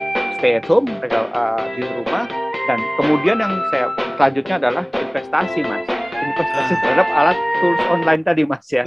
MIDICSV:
0, 0, Header, 1, 7, 480
1, 0, Start_track
1, 0, Tempo, 476948
1, 1594, Time_signature, 4, 2, 24, 8
1, 8205, End_track
2, 0, Start_track
2, 0, Title_t, "Flute"
2, 0, Program_c, 0, 73
2, 0, Note_on_c, 0, 79, 91
2, 597, Note_off_c, 0, 79, 0
2, 2325, Note_on_c, 0, 82, 77
2, 2548, Note_on_c, 0, 84, 84
2, 2563, Note_off_c, 0, 82, 0
2, 3281, Note_on_c, 0, 88, 98
2, 3296, Note_off_c, 0, 84, 0
2, 4238, Note_off_c, 0, 88, 0
2, 6175, Note_on_c, 0, 81, 102
2, 7383, Note_on_c, 0, 82, 127
2, 7398, Note_off_c, 0, 81, 0
2, 8205, Note_off_c, 0, 82, 0
2, 8205, End_track
3, 0, Start_track
3, 0, Title_t, "Violin section"
3, 0, Program_c, 1, 48
3, 1595, Note_on_c, 1, 76, 102
3, 1596, Note_on_c, 1, 64, 103
3, 2046, Note_off_c, 1, 64, 0
3, 2046, Note_off_c, 1, 76, 0
3, 2066, Note_on_c, 1, 79, 104
3, 2070, Note_on_c, 1, 67, 91
3, 2521, Note_off_c, 1, 79, 0
3, 2523, Note_off_c, 1, 67, 0
3, 2555, Note_on_c, 1, 82, 85
3, 2557, Note_on_c, 1, 70, 82
3, 2747, Note_off_c, 1, 82, 0
3, 2748, Note_off_c, 1, 70, 0
3, 2796, Note_on_c, 1, 82, 79
3, 2797, Note_on_c, 1, 70, 74
3, 2987, Note_off_c, 1, 82, 0
3, 2988, Note_off_c, 1, 70, 0
3, 3036, Note_on_c, 1, 67, 95
3, 3037, Note_on_c, 1, 79, 96
3, 3374, Note_off_c, 1, 67, 0
3, 3374, Note_off_c, 1, 79, 0
3, 5451, Note_on_c, 1, 76, 114
3, 5452, Note_on_c, 1, 64, 98
3, 5896, Note_off_c, 1, 64, 0
3, 5896, Note_off_c, 1, 76, 0
3, 5915, Note_on_c, 1, 65, 94
3, 5918, Note_on_c, 1, 77, 114
3, 6367, Note_off_c, 1, 65, 0
3, 6369, Note_off_c, 1, 77, 0
3, 6398, Note_on_c, 1, 69, 82
3, 6400, Note_on_c, 1, 81, 83
3, 6589, Note_off_c, 1, 69, 0
3, 6591, Note_off_c, 1, 81, 0
3, 6648, Note_on_c, 1, 81, 85
3, 6649, Note_on_c, 1, 69, 74
3, 6836, Note_off_c, 1, 69, 0
3, 6836, Note_off_c, 1, 81, 0
3, 6881, Note_on_c, 1, 65, 103
3, 6883, Note_on_c, 1, 77, 104
3, 7217, Note_off_c, 1, 65, 0
3, 7218, Note_off_c, 1, 77, 0
3, 8205, End_track
4, 0, Start_track
4, 0, Title_t, "Vibraphone"
4, 0, Program_c, 2, 11
4, 0, Note_on_c, 2, 67, 65
4, 594, Note_off_c, 2, 67, 0
4, 2327, Note_on_c, 2, 70, 65
4, 2544, Note_off_c, 2, 70, 0
4, 2558, Note_on_c, 2, 72, 65
4, 3272, Note_on_c, 2, 76, 72
4, 3276, Note_off_c, 2, 72, 0
4, 4234, Note_off_c, 2, 76, 0
4, 6159, Note_on_c, 2, 69, 74
4, 7318, Note_off_c, 2, 69, 0
4, 7354, Note_on_c, 2, 70, 84
4, 8205, Note_off_c, 2, 70, 0
4, 8205, End_track
5, 0, Start_track
5, 0, Title_t, "Tine electric piano"
5, 0, Program_c, 3, 4
5, 0, Note_on_c, 3, 43, 61
5, 149, Note_on_c, 3, 70, 70
5, 151, Note_on_c, 3, 62, 76
5, 153, Note_on_c, 3, 67, 63
5, 153, Note_on_c, 3, 77, 85
5, 320, Note_off_c, 3, 70, 0
5, 321, Note_off_c, 3, 62, 0
5, 322, Note_off_c, 3, 67, 0
5, 322, Note_off_c, 3, 77, 0
5, 346, Note_off_c, 3, 43, 0
5, 389, Note_on_c, 3, 67, 69
5, 391, Note_on_c, 3, 77, 83
5, 393, Note_on_c, 3, 62, 80
5, 393, Note_on_c, 3, 70, 74
5, 560, Note_off_c, 3, 67, 0
5, 561, Note_off_c, 3, 77, 0
5, 562, Note_off_c, 3, 62, 0
5, 562, Note_off_c, 3, 70, 0
5, 637, Note_on_c, 3, 62, 86
5, 638, Note_on_c, 3, 67, 81
5, 639, Note_on_c, 3, 70, 83
5, 639, Note_on_c, 3, 79, 97
5, 804, Note_off_c, 3, 62, 0
5, 804, Note_off_c, 3, 67, 0
5, 805, Note_off_c, 3, 70, 0
5, 805, Note_off_c, 3, 79, 0
5, 873, Note_on_c, 3, 76, 100
5, 875, Note_on_c, 3, 62, 90
5, 875, Note_on_c, 3, 67, 78
5, 877, Note_on_c, 3, 70, 81
5, 1042, Note_off_c, 3, 76, 0
5, 1043, Note_off_c, 3, 62, 0
5, 1043, Note_off_c, 3, 67, 0
5, 1044, Note_off_c, 3, 70, 0
5, 1110, Note_on_c, 3, 62, 101
5, 1110, Note_on_c, 3, 67, 95
5, 1111, Note_on_c, 3, 70, 100
5, 1111, Note_on_c, 3, 77, 114
5, 1280, Note_off_c, 3, 62, 0
5, 1281, Note_off_c, 3, 67, 0
5, 1281, Note_off_c, 3, 70, 0
5, 1281, Note_off_c, 3, 77, 0
5, 1350, Note_on_c, 3, 62, 83
5, 1353, Note_on_c, 3, 70, 75
5, 1356, Note_on_c, 3, 67, 82
5, 1358, Note_on_c, 3, 77, 93
5, 1520, Note_off_c, 3, 62, 0
5, 1522, Note_off_c, 3, 70, 0
5, 1523, Note_off_c, 3, 67, 0
5, 1524, Note_off_c, 3, 77, 0
5, 1597, Note_on_c, 3, 48, 74
5, 1597, Note_on_c, 3, 60, 110
5, 1598, Note_on_c, 3, 70, 107
5, 1600, Note_on_c, 3, 67, 109
5, 1601, Note_on_c, 3, 76, 127
5, 1764, Note_off_c, 3, 60, 0
5, 1764, Note_off_c, 3, 70, 0
5, 1765, Note_off_c, 3, 67, 0
5, 1766, Note_off_c, 3, 76, 0
5, 1834, Note_on_c, 3, 70, 107
5, 1835, Note_on_c, 3, 67, 109
5, 1835, Note_on_c, 3, 72, 127
5, 1837, Note_on_c, 3, 60, 117
5, 2003, Note_off_c, 3, 67, 0
5, 2003, Note_off_c, 3, 70, 0
5, 2003, Note_off_c, 3, 72, 0
5, 2004, Note_off_c, 3, 60, 0
5, 2076, Note_on_c, 3, 60, 89
5, 2077, Note_on_c, 3, 67, 82
5, 2078, Note_on_c, 3, 76, 95
5, 2080, Note_on_c, 3, 70, 80
5, 2243, Note_off_c, 3, 60, 0
5, 2244, Note_off_c, 3, 67, 0
5, 2244, Note_off_c, 3, 76, 0
5, 2246, Note_off_c, 3, 70, 0
5, 2276, Note_off_c, 3, 48, 0
5, 2320, Note_on_c, 3, 60, 63
5, 2321, Note_on_c, 3, 67, 62
5, 2321, Note_on_c, 3, 70, 58
5, 2322, Note_on_c, 3, 76, 74
5, 2486, Note_off_c, 3, 60, 0
5, 2486, Note_off_c, 3, 67, 0
5, 2486, Note_off_c, 3, 70, 0
5, 2487, Note_off_c, 3, 76, 0
5, 2563, Note_on_c, 3, 60, 73
5, 2565, Note_on_c, 3, 67, 69
5, 2565, Note_on_c, 3, 70, 69
5, 2565, Note_on_c, 3, 72, 84
5, 2727, Note_off_c, 3, 60, 0
5, 2728, Note_off_c, 3, 67, 0
5, 2728, Note_off_c, 3, 70, 0
5, 2728, Note_off_c, 3, 72, 0
5, 2798, Note_on_c, 3, 67, 70
5, 2801, Note_on_c, 3, 60, 71
5, 2801, Note_on_c, 3, 70, 67
5, 2801, Note_on_c, 3, 76, 78
5, 2965, Note_off_c, 3, 67, 0
5, 2966, Note_off_c, 3, 60, 0
5, 2966, Note_off_c, 3, 70, 0
5, 2966, Note_off_c, 3, 76, 0
5, 3037, Note_on_c, 3, 60, 95
5, 3040, Note_on_c, 3, 70, 85
5, 3043, Note_on_c, 3, 67, 81
5, 3043, Note_on_c, 3, 76, 100
5, 3205, Note_off_c, 3, 60, 0
5, 3206, Note_off_c, 3, 70, 0
5, 3207, Note_off_c, 3, 67, 0
5, 3207, Note_off_c, 3, 76, 0
5, 3279, Note_on_c, 3, 67, 65
5, 3279, Note_on_c, 3, 70, 68
5, 3281, Note_on_c, 3, 60, 73
5, 3284, Note_on_c, 3, 76, 77
5, 3445, Note_off_c, 3, 67, 0
5, 3446, Note_off_c, 3, 70, 0
5, 3447, Note_off_c, 3, 60, 0
5, 3448, Note_off_c, 3, 76, 0
5, 3521, Note_on_c, 3, 48, 66
5, 3522, Note_on_c, 3, 67, 90
5, 3523, Note_on_c, 3, 60, 98
5, 3524, Note_on_c, 3, 70, 84
5, 3524, Note_on_c, 3, 76, 107
5, 3687, Note_off_c, 3, 60, 0
5, 3687, Note_off_c, 3, 67, 0
5, 3688, Note_off_c, 3, 70, 0
5, 3688, Note_off_c, 3, 76, 0
5, 3761, Note_on_c, 3, 60, 99
5, 3761, Note_on_c, 3, 70, 86
5, 3764, Note_on_c, 3, 67, 90
5, 3767, Note_on_c, 3, 79, 108
5, 3926, Note_off_c, 3, 70, 0
5, 3927, Note_off_c, 3, 60, 0
5, 3928, Note_off_c, 3, 67, 0
5, 3930, Note_off_c, 3, 79, 0
5, 3994, Note_on_c, 3, 67, 85
5, 3997, Note_on_c, 3, 60, 88
5, 3999, Note_on_c, 3, 70, 75
5, 4000, Note_on_c, 3, 76, 97
5, 4163, Note_off_c, 3, 67, 0
5, 4164, Note_off_c, 3, 60, 0
5, 4165, Note_off_c, 3, 70, 0
5, 4166, Note_off_c, 3, 76, 0
5, 4198, Note_off_c, 3, 48, 0
5, 4241, Note_on_c, 3, 67, 72
5, 4241, Note_on_c, 3, 79, 89
5, 4242, Note_on_c, 3, 60, 74
5, 4243, Note_on_c, 3, 70, 69
5, 4407, Note_off_c, 3, 67, 0
5, 4407, Note_off_c, 3, 79, 0
5, 4408, Note_off_c, 3, 60, 0
5, 4408, Note_off_c, 3, 70, 0
5, 4477, Note_on_c, 3, 60, 95
5, 4478, Note_on_c, 3, 67, 81
5, 4478, Note_on_c, 3, 70, 84
5, 4481, Note_on_c, 3, 74, 96
5, 4645, Note_off_c, 3, 60, 0
5, 4645, Note_off_c, 3, 67, 0
5, 4646, Note_off_c, 3, 70, 0
5, 4647, Note_off_c, 3, 74, 0
5, 4716, Note_on_c, 3, 70, 82
5, 4717, Note_on_c, 3, 60, 82
5, 4717, Note_on_c, 3, 67, 83
5, 4720, Note_on_c, 3, 72, 99
5, 4884, Note_off_c, 3, 70, 0
5, 4885, Note_off_c, 3, 60, 0
5, 4885, Note_off_c, 3, 67, 0
5, 4886, Note_off_c, 3, 72, 0
5, 4963, Note_on_c, 3, 60, 100
5, 4963, Note_on_c, 3, 70, 101
5, 4964, Note_on_c, 3, 67, 109
5, 4964, Note_on_c, 3, 76, 117
5, 5128, Note_off_c, 3, 60, 0
5, 5128, Note_off_c, 3, 67, 0
5, 5128, Note_off_c, 3, 70, 0
5, 5128, Note_off_c, 3, 76, 0
5, 5202, Note_on_c, 3, 60, 86
5, 5204, Note_on_c, 3, 67, 77
5, 5204, Note_on_c, 3, 70, 84
5, 5206, Note_on_c, 3, 79, 94
5, 5368, Note_off_c, 3, 60, 0
5, 5369, Note_off_c, 3, 67, 0
5, 5369, Note_off_c, 3, 70, 0
5, 5370, Note_off_c, 3, 79, 0
5, 5436, Note_on_c, 3, 60, 120
5, 5436, Note_on_c, 3, 69, 114
5, 5437, Note_on_c, 3, 76, 127
5, 5438, Note_on_c, 3, 65, 109
5, 5605, Note_off_c, 3, 60, 0
5, 5605, Note_off_c, 3, 69, 0
5, 5605, Note_off_c, 3, 76, 0
5, 5606, Note_off_c, 3, 65, 0
5, 5677, Note_on_c, 3, 60, 115
5, 5678, Note_on_c, 3, 65, 110
5, 5678, Note_on_c, 3, 76, 127
5, 5680, Note_on_c, 3, 69, 115
5, 5845, Note_off_c, 3, 60, 0
5, 5846, Note_off_c, 3, 65, 0
5, 5846, Note_off_c, 3, 76, 0
5, 5847, Note_off_c, 3, 69, 0
5, 5920, Note_on_c, 3, 65, 85
5, 5923, Note_on_c, 3, 60, 90
5, 5923, Note_on_c, 3, 69, 82
5, 5923, Note_on_c, 3, 76, 100
5, 6087, Note_off_c, 3, 65, 0
5, 6088, Note_off_c, 3, 60, 0
5, 6088, Note_off_c, 3, 69, 0
5, 6088, Note_off_c, 3, 76, 0
5, 6163, Note_on_c, 3, 60, 68
5, 6166, Note_on_c, 3, 69, 62
5, 6166, Note_on_c, 3, 74, 83
5, 6167, Note_on_c, 3, 65, 62
5, 6329, Note_off_c, 3, 60, 0
5, 6330, Note_off_c, 3, 65, 0
5, 6330, Note_off_c, 3, 69, 0
5, 6330, Note_off_c, 3, 74, 0
5, 6400, Note_on_c, 3, 65, 71
5, 6404, Note_on_c, 3, 69, 71
5, 6404, Note_on_c, 3, 76, 88
5, 6405, Note_on_c, 3, 60, 74
5, 6567, Note_off_c, 3, 65, 0
5, 6569, Note_off_c, 3, 60, 0
5, 6569, Note_off_c, 3, 69, 0
5, 6569, Note_off_c, 3, 76, 0
5, 6636, Note_on_c, 3, 60, 71
5, 6637, Note_on_c, 3, 69, 70
5, 6638, Note_on_c, 3, 65, 67
5, 6639, Note_on_c, 3, 79, 81
5, 6805, Note_off_c, 3, 60, 0
5, 6805, Note_off_c, 3, 69, 0
5, 6806, Note_off_c, 3, 65, 0
5, 6806, Note_off_c, 3, 79, 0
5, 6880, Note_on_c, 3, 65, 105
5, 6881, Note_on_c, 3, 60, 106
5, 6881, Note_on_c, 3, 77, 125
5, 6882, Note_on_c, 3, 69, 107
5, 7047, Note_off_c, 3, 60, 0
5, 7047, Note_off_c, 3, 65, 0
5, 7047, Note_off_c, 3, 77, 0
5, 7048, Note_off_c, 3, 69, 0
5, 7117, Note_on_c, 3, 60, 86
5, 7118, Note_on_c, 3, 69, 75
5, 7119, Note_on_c, 3, 76, 98
5, 7121, Note_on_c, 3, 65, 73
5, 7285, Note_off_c, 3, 60, 0
5, 7286, Note_off_c, 3, 69, 0
5, 7286, Note_off_c, 3, 76, 0
5, 7287, Note_off_c, 3, 65, 0
5, 7359, Note_on_c, 3, 70, 94
5, 7360, Note_on_c, 3, 43, 67
5, 7361, Note_on_c, 3, 67, 88
5, 7362, Note_on_c, 3, 77, 110
5, 7363, Note_on_c, 3, 62, 103
5, 7526, Note_off_c, 3, 70, 0
5, 7527, Note_off_c, 3, 67, 0
5, 7528, Note_off_c, 3, 62, 0
5, 7528, Note_off_c, 3, 77, 0
5, 7593, Note_on_c, 3, 62, 99
5, 7594, Note_on_c, 3, 67, 97
5, 7595, Note_on_c, 3, 70, 92
5, 7595, Note_on_c, 3, 72, 112
5, 7763, Note_off_c, 3, 62, 0
5, 7764, Note_off_c, 3, 67, 0
5, 7764, Note_off_c, 3, 70, 0
5, 7764, Note_off_c, 3, 72, 0
5, 7834, Note_on_c, 3, 62, 72
5, 7836, Note_on_c, 3, 67, 72
5, 7836, Note_on_c, 3, 77, 81
5, 7840, Note_on_c, 3, 70, 66
5, 8003, Note_off_c, 3, 62, 0
5, 8004, Note_off_c, 3, 67, 0
5, 8004, Note_off_c, 3, 77, 0
5, 8007, Note_off_c, 3, 70, 0
5, 8038, Note_off_c, 3, 43, 0
5, 8067, Note_on_c, 3, 62, 88
5, 8069, Note_on_c, 3, 67, 72
5, 8069, Note_on_c, 3, 77, 83
5, 8070, Note_on_c, 3, 70, 74
5, 8205, Note_off_c, 3, 62, 0
5, 8205, Note_off_c, 3, 67, 0
5, 8205, Note_off_c, 3, 70, 0
5, 8205, Note_off_c, 3, 77, 0
5, 8205, End_track
6, 0, Start_track
6, 0, Title_t, "Fingered electric bass"
6, 0, Program_c, 4, 33
6, 0, Note_on_c, 4, 38, 86
6, 114, Note_off_c, 4, 38, 0
6, 159, Note_on_c, 4, 43, 92
6, 360, Note_off_c, 4, 43, 0
6, 394, Note_on_c, 4, 38, 86
6, 597, Note_off_c, 4, 38, 0
6, 762, Note_on_c, 4, 43, 85
6, 860, Note_off_c, 4, 43, 0
6, 881, Note_on_c, 4, 38, 91
6, 979, Note_off_c, 4, 38, 0
6, 997, Note_on_c, 4, 31, 91
6, 1097, Note_off_c, 4, 31, 0
6, 1238, Note_on_c, 4, 33, 88
6, 1338, Note_off_c, 4, 33, 0
6, 1357, Note_on_c, 4, 34, 88
6, 1458, Note_off_c, 4, 34, 0
6, 1476, Note_on_c, 4, 35, 85
6, 1577, Note_off_c, 4, 35, 0
6, 1594, Note_on_c, 4, 36, 96
6, 1798, Note_off_c, 4, 36, 0
6, 1830, Note_on_c, 4, 31, 89
6, 2035, Note_off_c, 4, 31, 0
6, 2081, Note_on_c, 4, 31, 82
6, 2282, Note_off_c, 4, 31, 0
6, 2317, Note_on_c, 4, 48, 100
6, 2519, Note_off_c, 4, 48, 0
6, 2559, Note_on_c, 4, 48, 102
6, 2760, Note_off_c, 4, 48, 0
6, 2802, Note_on_c, 4, 31, 90
6, 3002, Note_off_c, 4, 31, 0
6, 3041, Note_on_c, 4, 34, 101
6, 3242, Note_off_c, 4, 34, 0
6, 3278, Note_on_c, 4, 35, 90
6, 3480, Note_off_c, 4, 35, 0
6, 3522, Note_on_c, 4, 36, 111
6, 3722, Note_off_c, 4, 36, 0
6, 3758, Note_on_c, 4, 31, 82
6, 3960, Note_off_c, 4, 31, 0
6, 3997, Note_on_c, 4, 48, 94
6, 4200, Note_off_c, 4, 48, 0
6, 4241, Note_on_c, 4, 31, 96
6, 4442, Note_off_c, 4, 31, 0
6, 4486, Note_on_c, 4, 48, 89
6, 4685, Note_off_c, 4, 48, 0
6, 4729, Note_on_c, 4, 31, 87
6, 4927, Note_off_c, 4, 31, 0
6, 4968, Note_on_c, 4, 36, 92
6, 5167, Note_off_c, 4, 36, 0
6, 5208, Note_on_c, 4, 28, 91
6, 5407, Note_off_c, 4, 28, 0
6, 5443, Note_on_c, 4, 29, 107
6, 5643, Note_off_c, 4, 29, 0
6, 5681, Note_on_c, 4, 36, 87
6, 5882, Note_off_c, 4, 36, 0
6, 5923, Note_on_c, 4, 41, 95
6, 6124, Note_off_c, 4, 41, 0
6, 6164, Note_on_c, 4, 36, 98
6, 6364, Note_off_c, 4, 36, 0
6, 6406, Note_on_c, 4, 41, 95
6, 6606, Note_off_c, 4, 41, 0
6, 6647, Note_on_c, 4, 36, 85
6, 6846, Note_off_c, 4, 36, 0
6, 6877, Note_on_c, 4, 29, 91
6, 7080, Note_off_c, 4, 29, 0
6, 7118, Note_on_c, 4, 30, 90
6, 7321, Note_off_c, 4, 30, 0
6, 7359, Note_on_c, 4, 31, 99
6, 7561, Note_off_c, 4, 31, 0
6, 7597, Note_on_c, 4, 38, 84
6, 7800, Note_off_c, 4, 38, 0
6, 7835, Note_on_c, 4, 43, 88
6, 8039, Note_off_c, 4, 43, 0
6, 8075, Note_on_c, 4, 38, 99
6, 8205, Note_off_c, 4, 38, 0
6, 8205, End_track
7, 0, Start_track
7, 0, Title_t, "Drums"
7, 153, Note_on_c, 9, 38, 109
7, 157, Note_on_c, 9, 42, 88
7, 254, Note_off_c, 9, 38, 0
7, 257, Note_off_c, 9, 42, 0
7, 389, Note_on_c, 9, 42, 67
7, 391, Note_on_c, 9, 36, 95
7, 490, Note_off_c, 9, 42, 0
7, 492, Note_off_c, 9, 36, 0
7, 634, Note_on_c, 9, 42, 86
7, 635, Note_on_c, 9, 36, 82
7, 734, Note_off_c, 9, 42, 0
7, 736, Note_off_c, 9, 36, 0
7, 873, Note_on_c, 9, 42, 72
7, 877, Note_on_c, 9, 36, 94
7, 881, Note_on_c, 9, 38, 31
7, 974, Note_off_c, 9, 42, 0
7, 978, Note_off_c, 9, 36, 0
7, 981, Note_off_c, 9, 38, 0
7, 1107, Note_on_c, 9, 42, 84
7, 1118, Note_on_c, 9, 38, 117
7, 1207, Note_off_c, 9, 42, 0
7, 1219, Note_off_c, 9, 38, 0
7, 1352, Note_on_c, 9, 42, 62
7, 1356, Note_on_c, 9, 36, 90
7, 1453, Note_off_c, 9, 42, 0
7, 1456, Note_off_c, 9, 36, 0
7, 1592, Note_on_c, 9, 42, 88
7, 1593, Note_on_c, 9, 36, 111
7, 1692, Note_off_c, 9, 42, 0
7, 1694, Note_off_c, 9, 36, 0
7, 1830, Note_on_c, 9, 36, 89
7, 1833, Note_on_c, 9, 42, 85
7, 1930, Note_off_c, 9, 36, 0
7, 1933, Note_off_c, 9, 42, 0
7, 2076, Note_on_c, 9, 38, 99
7, 2079, Note_on_c, 9, 42, 89
7, 2177, Note_off_c, 9, 38, 0
7, 2180, Note_off_c, 9, 42, 0
7, 2314, Note_on_c, 9, 36, 101
7, 2316, Note_on_c, 9, 42, 73
7, 2415, Note_off_c, 9, 36, 0
7, 2417, Note_off_c, 9, 42, 0
7, 2557, Note_on_c, 9, 42, 83
7, 2558, Note_on_c, 9, 36, 81
7, 2657, Note_off_c, 9, 42, 0
7, 2659, Note_off_c, 9, 36, 0
7, 2797, Note_on_c, 9, 42, 68
7, 2801, Note_on_c, 9, 36, 82
7, 2898, Note_off_c, 9, 42, 0
7, 2902, Note_off_c, 9, 36, 0
7, 3032, Note_on_c, 9, 42, 86
7, 3043, Note_on_c, 9, 38, 125
7, 3132, Note_off_c, 9, 42, 0
7, 3144, Note_off_c, 9, 38, 0
7, 3277, Note_on_c, 9, 42, 65
7, 3378, Note_off_c, 9, 42, 0
7, 3411, Note_on_c, 9, 38, 36
7, 3511, Note_off_c, 9, 38, 0
7, 3519, Note_on_c, 9, 36, 107
7, 3521, Note_on_c, 9, 42, 80
7, 3620, Note_off_c, 9, 36, 0
7, 3622, Note_off_c, 9, 42, 0
7, 3756, Note_on_c, 9, 36, 93
7, 3763, Note_on_c, 9, 42, 82
7, 3857, Note_off_c, 9, 36, 0
7, 3863, Note_off_c, 9, 42, 0
7, 4007, Note_on_c, 9, 38, 105
7, 4010, Note_on_c, 9, 42, 91
7, 4107, Note_off_c, 9, 38, 0
7, 4111, Note_off_c, 9, 42, 0
7, 4242, Note_on_c, 9, 36, 97
7, 4246, Note_on_c, 9, 42, 73
7, 4342, Note_off_c, 9, 36, 0
7, 4347, Note_off_c, 9, 42, 0
7, 4487, Note_on_c, 9, 36, 82
7, 4487, Note_on_c, 9, 42, 86
7, 4587, Note_off_c, 9, 36, 0
7, 4587, Note_off_c, 9, 42, 0
7, 4729, Note_on_c, 9, 36, 79
7, 4729, Note_on_c, 9, 42, 72
7, 4737, Note_on_c, 9, 38, 31
7, 4830, Note_off_c, 9, 36, 0
7, 4830, Note_off_c, 9, 42, 0
7, 4838, Note_off_c, 9, 38, 0
7, 4961, Note_on_c, 9, 42, 79
7, 4972, Note_on_c, 9, 38, 116
7, 5062, Note_off_c, 9, 42, 0
7, 5073, Note_off_c, 9, 38, 0
7, 5204, Note_on_c, 9, 42, 64
7, 5206, Note_on_c, 9, 36, 87
7, 5305, Note_off_c, 9, 42, 0
7, 5307, Note_off_c, 9, 36, 0
7, 5444, Note_on_c, 9, 36, 112
7, 5446, Note_on_c, 9, 42, 78
7, 5545, Note_off_c, 9, 36, 0
7, 5546, Note_off_c, 9, 42, 0
7, 5679, Note_on_c, 9, 36, 91
7, 5685, Note_on_c, 9, 42, 86
7, 5780, Note_off_c, 9, 36, 0
7, 5785, Note_off_c, 9, 42, 0
7, 5923, Note_on_c, 9, 38, 109
7, 5927, Note_on_c, 9, 42, 94
7, 6024, Note_off_c, 9, 38, 0
7, 6027, Note_off_c, 9, 42, 0
7, 6162, Note_on_c, 9, 36, 102
7, 6167, Note_on_c, 9, 42, 72
7, 6263, Note_off_c, 9, 36, 0
7, 6267, Note_off_c, 9, 42, 0
7, 6405, Note_on_c, 9, 36, 83
7, 6406, Note_on_c, 9, 42, 92
7, 6506, Note_off_c, 9, 36, 0
7, 6506, Note_off_c, 9, 42, 0
7, 6643, Note_on_c, 9, 42, 74
7, 6646, Note_on_c, 9, 36, 91
7, 6650, Note_on_c, 9, 38, 33
7, 6743, Note_off_c, 9, 42, 0
7, 6747, Note_off_c, 9, 36, 0
7, 6751, Note_off_c, 9, 38, 0
7, 6878, Note_on_c, 9, 42, 87
7, 6889, Note_on_c, 9, 38, 127
7, 6978, Note_off_c, 9, 42, 0
7, 6989, Note_off_c, 9, 38, 0
7, 7118, Note_on_c, 9, 42, 60
7, 7219, Note_off_c, 9, 42, 0
7, 7356, Note_on_c, 9, 42, 91
7, 7359, Note_on_c, 9, 36, 116
7, 7457, Note_off_c, 9, 42, 0
7, 7459, Note_off_c, 9, 36, 0
7, 7593, Note_on_c, 9, 36, 82
7, 7600, Note_on_c, 9, 42, 78
7, 7694, Note_off_c, 9, 36, 0
7, 7700, Note_off_c, 9, 42, 0
7, 7839, Note_on_c, 9, 38, 109
7, 7842, Note_on_c, 9, 42, 89
7, 7940, Note_off_c, 9, 38, 0
7, 7943, Note_off_c, 9, 42, 0
7, 8076, Note_on_c, 9, 36, 100
7, 8078, Note_on_c, 9, 42, 71
7, 8176, Note_off_c, 9, 36, 0
7, 8178, Note_off_c, 9, 42, 0
7, 8205, End_track
0, 0, End_of_file